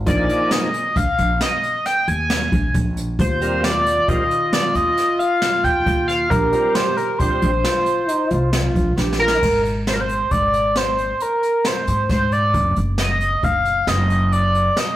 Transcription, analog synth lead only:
0.07 0.53 D5 medium
0.52 0.98 D#5 medium
0.97 1.41 F5 loud
1.42 1.87 D#5 medium
1.86 2.09 G5 medium
2.08 2.74 G#5 loud
3.20 3.66 C5 medium
3.65 4.10 D5 medium
4.08 4.54 D#5 loud
4.53 4.77 D5 loud
4.75 5.21 D#5 loud
5.19 5.66 F5 loud
5.64 6.07 G5 loud
6.08 6.32 F5 loud
6.30 6.76 A#4 medium
6.75 6.98 C5 medium
6.97 7.20 A#4 medium
7.19 8.97 C5 medium
9.19 9.61 A#4 loud
9.88 9.95 C5 medium
9.94 10.02 A#4 medium
10.00 10.33 C5 medium
10.31 10.78 D5 loud
10.77 11.23 C5 medium
11.22 11.68 A#4 medium
11.67 12.10 C5 medium
12.10 12.34 C5 medium
12.33 12.77 D5 medium
12.99 13.46 D#5 loud
13.44 13.90 F5 loud
13.88 14.34 D#5 loud
14.32 14.80 D5 medium
14.79 14.96 D#5 medium

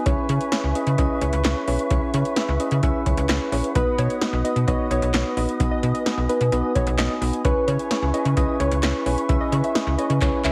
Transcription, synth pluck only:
3.76 3.89 B4 loud
3.99 4.31 C#5 medium
4.44 4.51 D#5 medium
4.68 4.81 D#5 medium
4.91 4.97 C#5 medium
5.71 5.78 D#5 medium
5.94 6.01 D#5 medium
6.29 6.62 B4 medium
6.75 6.82 C#5 medium
6.99 7.31 D#5 medium
7.45 7.58 B4 loud
7.68 8.00 C#5 medium
8.14 8.20 D#5 medium
8.37 8.50 D#5 medium
8.60 8.66 C#5 medium
9.41 9.47 D#5 medium
9.64 9.71 E5 medium
9.98 10.31 D#5 medium
10.45 10.51 E5 medium

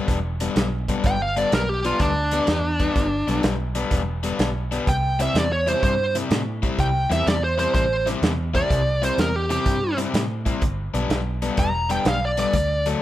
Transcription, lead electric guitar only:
1.07 1.21 G5 loud
1.22 1.38 F5 medium
1.38 1.53 D5 medium
1.54 1.69 A#4 medium
1.69 1.84 G4 medium
1.86 2.00 F4 medium
2.01 3.40 D4 medium
4.89 5.19 G5 medium
5.22 5.36 E5 medium
5.38 5.52 D5 medium
5.52 5.68 C#5 medium
5.68 5.83 C5 medium
5.84 6.15 C5 medium
6.80 7.10 G5 medium
7.12 7.27 E5 medium
7.28 7.43 D5 medium
7.44 7.58 C5 medium
7.59 7.73 C5 medium
7.75 8.06 C5 medium
8.55 9.01 D5 loud
9.04 9.19 C5 medium
9.20 9.36 A#4 medium
9.36 9.50 G4 medium
9.51 9.97 G4 medium
11.59 11.89 A#5 medium
11.91 12.06 G5 medium
12.08 12.22 F5 medium
12.25 12.39 D5 medium
12.40 12.85 D5 medium

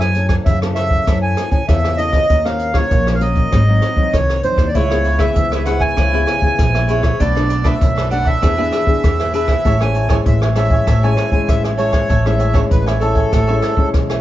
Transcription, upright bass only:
0.00 0.37 F#2 medium
0.46 0.98 F#2 medium
1.07 1.33 F#2 loud
1.69 2.21 E2 medium
2.30 2.82 D#2 medium
2.91 3.43 A#1 medium
3.52 3.78 G#1 loud
4.14 4.40 C2 medium
4.43 4.55 F2 medium
4.56 4.71 D#2 medium
4.75 5.27 C#2 loud
5.36 5.88 C#2 medium
5.97 6.23 C#2 medium
6.59 7.11 A#1 medium
7.20 7.72 B1 medium
7.81 8.33 B1 loud
8.43 8.69 E2 loud
9.04 9.56 E2 medium
9.65 10.17 A1 medium
10.26 10.78 A1 loud
10.87 11.13 A1 loud
11.48 12.01 A1 medium
12.10 12.62 A1 loud
12.71 13.23 A1 medium
13.33 13.58 A1 medium
13.94 14.21 B1 medium

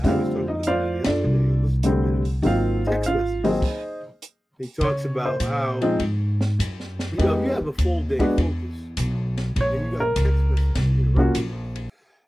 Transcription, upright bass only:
0.04 1.01 F2 medium
1.06 1.23 F#2 medium
1.24 2.39 C2 medium
2.42 3.58 G#1 medium
4.81 5.39 C#3 medium
5.40 5.98 A#2 medium
6.00 6.58 G#2 medium
6.59 7.17 F#2 medium
7.19 7.58 F2 medium
7.61 muted upright bass stroke soft
7.78 8.37 D#2 medium
8.38 8.96 E2 medium
8.98 9.55 B1 medium
9.56 10.15 A#1 medium
10.16 10.74 C#2 medium
10.76 11.34 C2 medium
11.35 11.90 A#1 medium

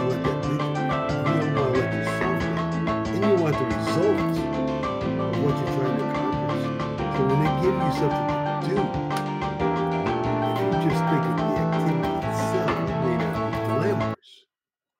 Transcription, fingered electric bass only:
0.00 0.20 A1 medium
0.24 0.39 D3 medium
0.43 0.99 D3 medium
1.09 1.51 D3 medium
1.56 1.70 A#1 medium
1.75 2.21 A1 loud
2.21 2.36 E2 medium
2.40 2.81 E2 loud
2.86 3.01 A2 medium
3.05 3.61 A2 medium
3.70 3.84 A2 loud
3.88 4.02 A2 medium
4.02 4.16 G2 medium
4.17 4.33 E2 medium
4.36 4.82 D2 medium
4.82 4.97 A1 medium
5.01 5.43 A1 medium
5.48 5.63 D3 medium
5.67 6.22 D3 medium
6.33 6.74 D3 medium
6.79 6.94 D2 medium
6.98 7.40 D2 medium
7.44 7.59 D2 medium
7.64 8.05 D2 medium
8.10 8.25 D3 medium
8.29 8.84 D3 medium
8.94 9.36 D3 medium
9.40 9.56 D2 medium
9.59 10.06 E2 medium
10.06 10.21 A#2 medium
10.24 10.67 A#2 medium
10.71 10.86 E3 medium
10.91 11.46 E3 medium
11.56 11.98 E3 medium
12.03 12.18 E2 medium
12.22 12.68 A1 medium
12.68 12.83 E2 medium
12.87 13.29 E2 medium
13.34 13.49 A2 medium
13.53 14.09 A2 medium

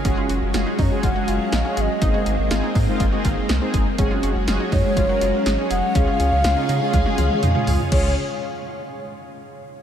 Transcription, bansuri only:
0.79 0.84 D#5 medium
0.83 1.02 C#5 medium
1.03 1.29 F#5 loud
1.28 1.77 F5 loud
1.77 2.75 D#5 medium
1.77 1.82 F5 medium
4.72 5.42 C#5 loud
5.70 5.97 F#5 loud
5.95 7.67 F5 loud
7.92 8.15 C#5 medium

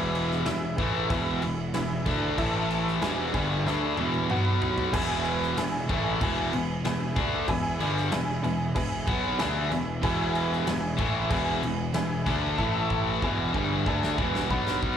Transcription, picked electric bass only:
0.00 0.43 E1 loud
0.47 0.77 E1 medium
0.78 1.08 A1 medium
1.10 1.40 E1 medium
1.41 1.72 E1 medium
1.75 2.05 E1 medium
2.06 2.36 D2 medium
2.38 2.98 A1 loud
3.02 3.32 E1 loud
3.34 3.64 G1 loud
3.66 3.96 D2 medium
3.98 4.28 E1 medium
4.30 4.90 B1 medium
4.94 5.54 E1 loud
5.58 5.87 E1 medium
5.90 6.19 A1 medium
6.21 6.51 E1 loud
6.54 6.83 E1 medium
6.85 7.14 E1 medium
7.17 7.46 D2 medium
7.49 7.78 E1 medium
7.80 8.10 G1 loud
8.12 8.42 E1 medium
8.44 8.74 E1 medium
8.76 9.05 E1 medium
9.08 9.37 B1 medium
9.40 9.69 D2 medium
9.71 10.01 E1 medium
10.03 10.63 E1 medium
10.67 10.97 E1 medium
10.99 11.29 A1 medium
11.30 11.60 E1 loud
11.64 11.93 E1 medium
11.97 12.25 E1 medium
12.27 12.56 D2 loud
12.59 13.19 A1 medium
13.22 13.52 E1 loud
13.55 13.84 G1 medium
13.87 14.16 D2 medium
14.18 14.48 E1 medium
14.51 14.96 B1 medium

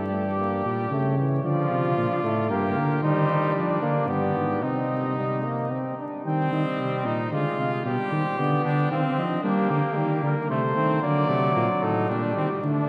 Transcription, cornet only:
0.00 0.87 D5 medium
0.91 1.43 C#5 medium
1.45 1.96 D5 medium
1.97 2.49 D5 medium
2.50 2.58 A#4 medium
2.56 2.65 A4 medium
2.63 3.02 A#4 medium
3.02 3.54 C5 medium
3.55 4.07 D5 medium
4.09 4.62 D5 medium
4.63 5.96 D#5 medium
6.26 6.51 G5 medium
6.53 7.31 D#5 medium
7.33 7.59 D5 medium
7.60 7.72 F5 medium
7.86 8.12 D5 medium
8.12 8.40 C5 medium
8.38 8.65 D5 medium
8.66 8.91 G5 medium
8.92 9.17 F5 medium
9.18 9.44 D#5 medium
9.45 10.22 G4 medium
10.24 10.50 A#4 medium
10.50 11.02 C5 medium
11.03 11.84 D5 loud
11.83 12.09 A4 medium
12.10 12.62 G4 medium

